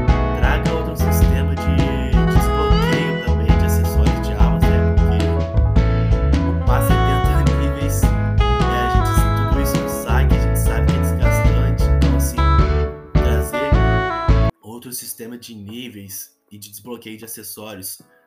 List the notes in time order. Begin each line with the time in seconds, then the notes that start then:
0.08 B1 D#3 A3 B3 D#4 F#4 G#4, kick, snare, closed hi-hat
0.43 B1 A3 B3 D#4 G#4, kick, closed hi-hat
0.65 A3 B3 D#4 G#4 A4 B4, finger snap, snare, closed hi-hat
0.99 E2 G#3 B3 E4 G4, snare, closed hi-hat
1.07 G#4
1.21 kick, snare, closed hi-hat
1.57 G#3 B3 E4 G#4, closed hi-hat
1.67 E2
1.78 B1 G#3 B3 E4 G#4 B4, finger snap, snare, closed hi-hat
2.12 E3 G#3 B3 E4 F#4 G#4, kick, closed hi-hat
2.27 F#4
2.35 B1 G#3 B3 E4 G#4, kick, snare, closed hi-hat
2.70 E3 G#3 B3 E4 G#4 B4, kick, closed hi-hat
2.92 G#3 B3 E4 F#4 G#4 B4, finger snap, snare, closed hi-hat
3.27 D#2 G#3 B3 E4 G#4, snare, closed hi-hat
3.48 E2 G#3 B3 E4 G#4, kick, snare, closed hi-hat
3.83 G#3 B3 E4 G#4, closed hi-hat
3.94 C#2
4.05 B1 G#3 B3 E4 G#4 B4, finger snap, snare, closed hi-hat
4.39 E3 G#3 B3 E4 G#4 B5, kick, closed hi-hat
4.62 E2 G#3 B3 E4 G#4 G#5, kick, snare, closed hi-hat
4.97 E2 G#3 B3 E4 G#4, kick, closed hi-hat
5.09 F#5
5.19 D4 E4 G#4 B4 E5, finger snap, snare
5.36 E4 C#5, snare
5.54 G#1 D4 B4, floor tom
5.65 B3 G#4
5.76 A1 B3 C#4 E4 A4, kick, snare, crash
6.11 B3 C#4 E4 A4, kick, closed hi-hat
6.22 C#2
6.32 E2 B3 C#4 E4 B4, finger snap, snare, closed hi-hat
6.60 C4
6.67 A2 B3 C#4 E4 B4, kick, closed hi-hat
6.89 A1 B3 C#4 E4 F#4 A4, kick, snare, closed hi-hat
7.24 C#2 B3 C#4 E4 A4, kick, closed hi-hat
7.34 E4
7.45 B3 C#4 E4 A4 B4, finger snap, snare, closed hi-hat
7.81 G1 B3 C#4 E4 A4, snare, closed hi-hat
8.02 G#1 G#3 B3 E4 G#4, kick, snare, closed hi-hat
8.38 G#3 B3 E4 G#4, kick, closed hi-hat
8.49 B1
8.60 B1 G#3 B3 E4 F#4 G#4 B4, finger snap, snare, closed hi-hat
8.94 G#2 G#3 B3 E4 F#4, kick, closed hi-hat
9.00 E4
9.17 G#1 G#3 B3 E4 G#4, kick, snare, closed hi-hat
9.51 B1 G#3 B3 C#4 E4 G#4, kick, closed hi-hat
9.74 G#3 B3 E4 G#4 B4, finger snap, snare, closed hi-hat
9.92 muted fingered electric bass stroke
10.08 C#2 G#3 B3 E4 F#4, closed hi-hat
10.30 A1 B3 C#4 E4 A4, kick, snare, closed hi-hat
10.66 B3 C#4 E4 A4, kick, closed hi-hat
10.77 C#2
10.87 E2 B3 C#4 E4 A4 B4, finger snap, snare, closed hi-hat
11.22 A2 B3 C#4 D4 E4 A4, kick, closed hi-hat
11.44 A1 B3 C#4 E4 A4, kick, snare, closed hi-hat
11.79 C#2 B3 C#4 E4 A4, kick, closed hi-hat
12.01 B3 C#4 E4 B4, finger snap, snare, closed hi-hat
12.37 C#2 B3 C#4 E4 G#4, snare, closed hi-hat
12.58 D2 A3 D4 F#4 A4 D5, kick, snare, crash
13.15 D2 A3 D4 F#4 A4 D5, kick, snare
13.53 D4
13.72 A1 A3 C#4 E4 F#4 A4 C#5, kick, snare
14.10 E4
14.28 A1 A3 C#4 E4 A4 C#5, kick, snare, crash